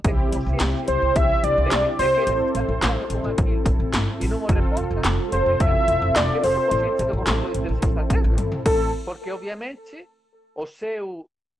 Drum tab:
CC |----------------|----------------|----------------|--------------x-|
HH |x-x-x-x-x-x-x-o-|x-x-x-x-x-x-x-o-|x-x-x-x-x-x-x-o-|x-x-x-x-x-x-x---|
CP |----x-------x---|----x-------x---|----x-------x---|----x-----------|
SD |----o-------o---|----o-------o---|----o-------o---|----o-----------|
T1 |----------------|----------------|----------------|------------o---|
T2 |----------------|----------------|----------------|-------------o--|
BD |o-------o-------|--------o-o-----|o-------o-------|--------o-o---o-|

CC |----------------|
HH |----------------|
CP |----------------|
SD |----------------|
T1 |----------------|
T2 |----------------|
BD |----------------|